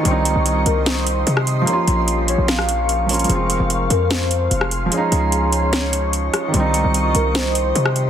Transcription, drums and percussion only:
0.05 closed hi-hat medium
0.25 closed hi-hat medium
0.46 closed hi-hat medium
0.66 closed hi-hat medium
0.86 snare loud
0.86 closed hi-hat medium
1.07 closed hi-hat medium
1.27 closed hi-hat medium
1.37 cross-stick medium
1.47 closed hi-hat medium
1.67 closed hi-hat medium
1.88 closed hi-hat medium
2.08 closed hi-hat medium
2.28 closed hi-hat medium
2.48 snare loud
2.48 closed hi-hat medium
2.59 cross-stick medium
2.69 closed hi-hat medium
2.89 closed hi-hat medium
3.09 closed hi-hat medium
3.09 open hi-hat medium
3.14 closed hi-hat medium
3.19 closed hi-hat medium
3.24 closed hi-hat medium
3.30 closed hi-hat medium
3.50 closed hi-hat medium
3.70 closed hi-hat medium
3.90 closed hi-hat medium
4.11 snare loud
4.11 closed hi-hat medium
4.31 closed hi-hat medium
4.51 closed hi-hat medium
4.61 cross-stick medium
4.71 closed hi-hat medium
4.92 closed hi-hat medium
5.12 closed hi-hat medium
5.32 closed hi-hat medium
5.52 closed hi-hat medium
5.73 snare loud
5.73 closed hi-hat medium
5.93 closed hi-hat loud
6.13 closed hi-hat medium
6.34 cross-stick medium
6.34 closed hi-hat medium
6.54 closed hi-hat medium
6.74 closed hi-hat medium
6.94 closed hi-hat medium
7.15 closed hi-hat medium
7.35 snare loud
7.35 closed hi-hat medium
7.55 closed hi-hat medium
7.75 closed hi-hat medium
7.86 cross-stick medium
7.96 closed hi-hat medium

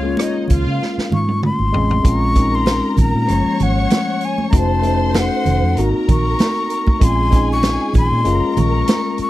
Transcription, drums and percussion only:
0.17 cross-stick medium
0.17 closed hi-hat medium
0.17 high conga medium
0.48 kick medium
0.48 closed hi-hat medium
0.48 low conga soft
0.82 snare soft
0.82 muted conga soft
0.98 snare soft
1.12 muted conga medium
1.12 low conga medium
1.28 high tom medium
1.43 mid tom medium
1.43 high conga medium
1.59 high conga soft
1.74 floor tom medium
1.90 floor tom medium
1.90 high conga medium
2.05 kick loud
2.05 closed hi-hat medium
2.35 kick medium
2.35 closed hi-hat medium
2.35 muted conga soft
2.66 snare loud
2.66 closed hi-hat medium
2.66 high conga medium
2.97 kick medium
2.97 closed hi-hat medium
2.97 low conga medium
3.28 closed hi-hat medium
3.28 muted conga soft
3.60 closed hi-hat medium
3.60 muted conga soft
3.60 low conga medium
3.90 snare loud
3.90 closed hi-hat medium
3.90 high conga medium
4.21 closed hi-hat medium
4.38 high conga medium
4.52 kick loud
4.52 closed hi-hat medium
4.83 closed hi-hat medium
4.83 muted conga soft
5.14 snare loud
5.14 closed hi-hat medium
5.14 high conga medium
5.45 closed hi-hat medium
5.45 low conga medium
5.77 closed hi-hat medium
6.09 kick medium
6.09 closed hi-hat medium
6.09 muted conga medium
6.09 low conga medium
6.39 snare loud
6.39 closed hi-hat medium
6.39 high conga medium
6.70 closed hi-hat medium
6.87 kick medium
6.87 high conga medium
7.01 kick loud
7.01 closed hi-hat medium
7.32 kick medium
7.32 closed hi-hat medium
7.32 muted conga soft
7.63 snare loud
7.63 closed hi-hat medium
7.63 high conga medium
7.93 kick medium
7.93 closed hi-hat medium
7.93 low conga medium
8.25 closed hi-hat medium
8.25 muted conga soft
8.57 closed hi-hat medium
8.57 muted conga medium
8.57 low conga medium
8.87 snare loud
8.87 closed hi-hat medium
8.87 high conga medium
9.18 closed hi-hat medium

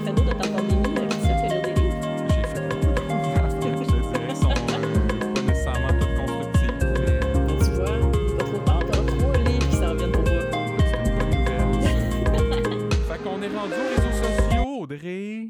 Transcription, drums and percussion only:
0.05 shaker soft
0.17 kick loud
0.17 high agogo medium
0.17 shaker medium
0.31 cross-stick medium
0.43 snare medium
0.43 shaker loud
0.58 cross-stick medium
0.58 high agogo medium
0.58 shaker medium
0.70 kick medium
0.70 shaker medium
0.84 cross-stick loud
0.84 high agogo medium
0.84 shaker medium
0.96 cross-stick loud
0.96 shaker medium
1.11 snare medium
1.11 high agogo medium
1.11 shaker medium
1.23 kick loud
1.23 shaker medium
1.38 shaker medium
1.49 high agogo medium
1.49 shaker medium
1.64 cross-stick medium
1.64 shaker medium
1.76 kick medium
1.76 high agogo medium
1.76 shaker medium
1.91 shaker medium
2.02 high agogo medium
2.02 shaker medium
2.17 shaker soft
2.29 kick loud
2.29 high agogo medium
2.29 shaker medium
2.44 cross-stick medium
2.55 shaker loud
2.71 cross-stick medium
2.71 high agogo medium
2.71 shaker medium
2.82 kick medium
2.82 shaker medium
2.97 cross-stick loud
2.97 high agogo medium
2.97 shaker medium
3.09 shaker medium
3.24 high agogo medium
3.24 shaker medium
3.35 kick loud
3.35 shaker medium
3.50 shaker medium
3.61 high agogo medium
3.61 shaker medium
3.77 shaker medium
3.89 kick medium
3.89 high agogo medium
3.89 shaker medium
4.03 shaker medium
4.14 cross-stick medium
4.14 high agogo medium
4.14 shaker medium
4.30 shaker soft
4.42 kick loud
4.42 high agogo medium
4.42 shaker medium
4.56 cross-stick medium
4.56 snare medium
4.56 shaker medium
4.68 snare medium
4.68 shaker loud
4.83 cross-stick medium
4.83 high agogo medium
4.83 shaker medium
4.95 kick medium
4.95 shaker medium
5.09 cross-stick loud
5.09 high agogo medium
5.09 shaker medium
5.21 cross-stick medium
5.21 shaker medium
5.36 snare medium
5.36 high agogo medium
5.36 shaker medium
5.48 kick loud
5.48 shaker medium
5.63 shaker medium
5.74 high agogo medium
5.74 shaker medium
5.89 cross-stick medium
5.89 shaker medium
6.01 kick medium
6.01 high agogo medium
6.01 shaker medium
6.16 shaker medium
6.27 high agogo medium
6.27 shaker medium
6.43 shaker soft
6.54 kick loud
6.54 high agogo medium
6.54 shaker medium
6.69 cross-stick medium
6.80 shaker loud
6.95 cross-stick medium
6.95 high agogo medium
6.95 shaker medium
7.07 kick medium
7.07 shaker medium
7.22 cross-stick loud
7.22 high agogo medium
7.22 shaker medium
7.34 shaker medium
7.48 high agogo medium
7.48 shaker soft
7.60 kick loud
7.60 shaker medium
7.75 shaker medium
7.86 high agogo medium
7.86 shaker medium
8.02 shaker medium
8.13 kick medium
8.13 high agogo medium
8.13 shaker medium
8.28 shaker medium
8.39 cross-stick medium
8.39 high agogo medium
8.39 shaker medium
8.55 shaker soft
8.67 kick loud
8.67 high agogo medium
8.67 shaker medium
8.81 cross-stick medium
8.93 snare medium
8.93 shaker loud
9.08 cross-stick medium
9.08 high agogo medium
9.08 shaker medium
9.19 kick medium
9.19 shaker medium
9.34 cross-stick medium
9.34 high agogo medium
9.34 shaker medium
9.46 cross-stick loud
9.46 shaker medium
9.61 snare medium
9.61 high agogo medium
9.61 shaker soft
9.73 kick loud
9.73 shaker medium
9.87 shaker medium
9.99 high agogo medium
9.99 shaker medium
10.14 cross-stick medium
10.14 shaker medium
10.26 kick medium
10.26 high agogo medium
10.26 shaker medium
10.40 shaker medium
10.52 high agogo medium
10.52 shaker medium
10.67 shaker soft
10.79 kick loud
10.79 high agogo medium
10.79 shaker medium
10.93 cross-stick medium
11.05 shaker loud
11.20 cross-stick medium
11.20 high agogo medium
11.20 shaker medium
11.32 kick medium
11.32 shaker medium
11.46 cross-stick medium
11.46 high agogo medium
11.46 shaker medium
11.59 shaker medium
11.73 high agogo medium
11.73 shaker medium
11.85 kick loud
11.85 shaker medium
12.00 shaker medium
12.11 high agogo medium
12.11 shaker medium
12.26 cross-stick medium
12.26 shaker medium
12.38 kick medium
12.38 high agogo medium
12.38 shaker medium
12.53 shaker medium
12.64 cross-stick medium
12.64 high agogo medium
12.64 shaker medium
12.79 shaker soft
12.91 kick loud
12.91 snare medium
13.97 kick loud
13.97 shaker medium
14.12 shaker medium
14.23 open hi-hat medium
14.23 high agogo medium
14.23 shaker medium
14.38 cross-stick medium
14.38 shaker medium
14.51 kick medium
14.51 high agogo medium
14.51 shaker medium

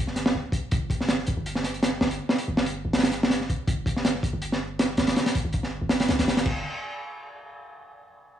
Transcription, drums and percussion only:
0.07 snare soft
0.16 snare soft
0.16 closed hi-hat medium
0.26 snare loud
0.52 kick medium
0.52 closed hi-hat medium
0.71 kick loud
0.71 closed hi-hat medium
0.90 kick medium
0.90 closed hi-hat medium
1.01 snare soft
1.09 snare loud
1.09 closed hi-hat medium
1.19 snare soft
1.27 kick loud
1.27 closed hi-hat medium
1.46 closed hi-hat medium
1.55 snare medium
1.64 snare soft
1.64 closed hi-hat medium
1.74 closed hi-hat soft
1.83 snare loud
1.83 closed hi-hat medium
2.01 snare loud
2.11 closed hi-hat medium
2.29 snare loud
2.38 closed hi-hat medium
2.57 snare loud
2.66 closed hi-hat medium
2.93 snare medium
2.93 closed hi-hat medium
2.99 snare medium
2.99 closed hi-hat medium
3.03 snare loud
3.03 closed hi-hat medium
3.12 snare medium
3.12 closed hi-hat medium
3.23 snare loud
3.30 snare loud
3.30 closed hi-hat medium
3.41 snare soft
3.50 kick medium
3.50 closed hi-hat medium
3.68 kick loud
3.68 closed hi-hat medium
3.86 kick loud
3.86 closed hi-hat medium
3.97 snare medium
4.05 snare loud
4.05 closed hi-hat medium
4.15 snare soft
4.23 kick medium
4.23 closed hi-hat medium
4.42 closed hi-hat medium
4.52 snare medium
4.79 snare loud
4.79 closed hi-hat loud
4.97 snare loud
4.97 closed hi-hat medium
5.07 snare loud
5.07 closed hi-hat medium
5.16 snare loud
5.16 closed hi-hat medium
5.26 snare loud
5.26 closed hi-hat medium
5.35 kick loud
5.35 closed hi-hat medium
5.53 kick medium
5.53 closed hi-hat medium
5.63 snare soft
5.89 snare loud
5.89 closed hi-hat medium
6.00 snare loud
6.00 closed hi-hat medium
6.08 snare loud
6.08 closed hi-hat medium
6.19 snare loud
6.19 closed hi-hat medium
6.28 snare medium
6.28 closed hi-hat medium
6.37 snare loud
6.37 closed hi-hat medium
6.46 kick loud
6.46 crash medium

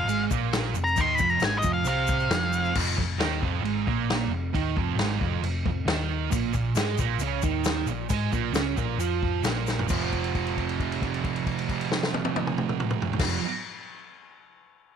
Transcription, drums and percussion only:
0.09 crash medium
0.09 shaker medium
0.31 kick medium
0.31 shaker loud
0.53 snare loud
0.53 crash medium
0.53 shaker medium
0.75 shaker loud
0.87 shaker soft
0.96 kick loud
0.96 crash medium
0.96 shaker medium
1.18 kick medium
1.18 shaker loud
1.29 shaker soft
1.40 snare loud
1.40 crash medium
1.40 shaker medium
1.62 kick medium
1.62 shaker loud
1.85 crash medium
1.85 shaker medium
2.07 kick loud
2.07 shaker loud
2.20 shaker soft
2.31 snare loud
2.31 crash medium
2.31 shaker medium
2.53 shaker medium
2.65 shaker soft
2.75 kick loud
2.75 crash loud
2.75 crash medium
2.98 kick medium
3.20 snare loud
3.20 crash medium
3.43 kick medium
3.65 crash medium
3.87 kick medium
4.10 snare loud
4.10 crash medium
4.55 kick loud
4.55 crash medium
4.77 kick loud
4.99 snare loud
4.99 crash medium
5.21 kick medium
5.43 crash medium
5.66 kick medium
5.88 snare loud
5.88 crash medium
6.32 kick loud
6.32 crash medium
6.32 shaker loud
6.53 kick medium
6.53 shaker medium
6.75 snare loud
6.75 crash medium
6.75 shaker loud
6.98 kick medium
6.98 shaker medium
7.19 crash medium
7.19 shaker loud
7.42 kick loud
7.42 shaker medium
7.64 snare loud
7.64 crash medium
7.64 shaker loud
7.87 shaker medium
8.09 kick loud
8.09 crash medium
8.09 shaker loud
8.32 kick medium
8.32 shaker medium
8.54 snare loud
8.54 crash medium
8.54 shaker medium
8.77 kick medium
8.77 shaker medium
9.00 crash medium
9.00 shaker medium
9.23 kick medium
9.44 snare loud
9.44 crash medium
9.44 shaker loud
9.67 snare medium
9.67 shaker medium
9.79 floor tom medium
9.88 kick loud
9.88 crash medium
9.88 shaker medium
10.12 kick medium
10.12 crash medium
10.24 crash soft
10.35 kick medium
10.35 crash soft
10.47 crash soft
10.57 kick medium
10.57 crash medium
10.69 crash medium
10.80 kick medium
10.80 crash soft
10.92 crash medium
11.02 kick medium
11.02 crash medium
11.14 crash medium
11.24 kick medium
11.24 crash medium
11.36 crash soft
11.46 kick medium
11.46 crash medium
11.59 crash medium
11.69 kick medium
11.69 crash medium
11.81 crash medium
11.92 snare medium
12.03 snare loud
12.14 high tom medium
12.25 high tom loud
12.36 high tom loud
12.47 mid tom loud
12.58 mid tom loud
12.69 mid tom loud
12.80 mid tom loud
12.90 mid tom loud
13.02 floor tom loud
13.13 floor tom loud
13.19 kick loud
13.19 snare medium
13.19 crash loud

